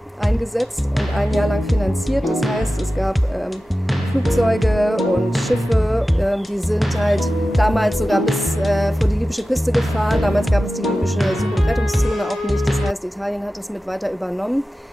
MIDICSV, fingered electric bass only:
0, 0, Header, 1, 3, 480
1, 0, Start_track
1, 0, Tempo, 731707
1, 152, Time_signature, 4, 2, 24, 8
1, 8468, End_track
2, 0, Start_track
2, 0, Title_t, "Fingered electric bass"
2, 0, Program_c, 0, 33
2, 150, Note_on_c, 0, 37, 91
2, 232, Note_off_c, 0, 37, 0
2, 510, Note_on_c, 0, 37, 71
2, 1048, Note_off_c, 0, 37, 0
2, 1228, Note_on_c, 0, 42, 73
2, 1311, Note_off_c, 0, 42, 0
2, 1349, Note_on_c, 0, 32, 74
2, 1431, Note_off_c, 0, 32, 0
2, 1710, Note_on_c, 0, 32, 76
2, 2008, Note_off_c, 0, 32, 0
2, 2427, Note_on_c, 0, 42, 74
2, 2967, Note_off_c, 0, 42, 0
2, 3029, Note_on_c, 0, 30, 86
2, 3111, Note_off_c, 0, 30, 0
2, 3388, Note_on_c, 0, 46, 80
2, 3552, Note_off_c, 0, 46, 0
2, 3626, Note_on_c, 0, 46, 82
2, 3710, Note_off_c, 0, 46, 0
2, 3749, Note_on_c, 0, 40, 86
2, 3832, Note_off_c, 0, 40, 0
2, 3866, Note_on_c, 0, 35, 75
2, 3950, Note_off_c, 0, 35, 0
2, 3989, Note_on_c, 0, 40, 93
2, 4072, Note_off_c, 0, 40, 0
2, 4350, Note_on_c, 0, 40, 72
2, 4888, Note_off_c, 0, 40, 0
2, 5070, Note_on_c, 0, 44, 74
2, 5152, Note_off_c, 0, 44, 0
2, 5190, Note_on_c, 0, 28, 79
2, 5272, Note_off_c, 0, 28, 0
2, 5551, Note_on_c, 0, 39, 75
2, 6089, Note_off_c, 0, 39, 0
2, 6271, Note_on_c, 0, 39, 73
2, 6809, Note_off_c, 0, 39, 0
2, 6870, Note_on_c, 0, 34, 89
2, 6952, Note_off_c, 0, 34, 0
2, 7229, Note_on_c, 0, 42, 83
2, 7392, Note_off_c, 0, 42, 0
2, 7470, Note_on_c, 0, 44, 86
2, 7552, Note_off_c, 0, 44, 0
2, 7591, Note_on_c, 0, 39, 91
2, 7673, Note_off_c, 0, 39, 0
2, 7711, Note_on_c, 0, 37, 76
2, 7792, Note_off_c, 0, 37, 0
2, 7830, Note_on_c, 0, 37, 95
2, 7912, Note_off_c, 0, 37, 0
2, 8193, Note_on_c, 0, 37, 74
2, 8468, Note_off_c, 0, 37, 0
2, 8468, End_track
3, 0, Start_track
3, 0, Title_t, "Muted fingered electric bass strokes"
3, 1110, Note_on_c, 9, 29, 39
3, 1176, Note_off_c, 9, 29, 0
3, 4950, Note_on_c, 9, 29, 41
3, 5016, Note_off_c, 9, 29, 0
3, 8468, End_track
0, 0, End_of_file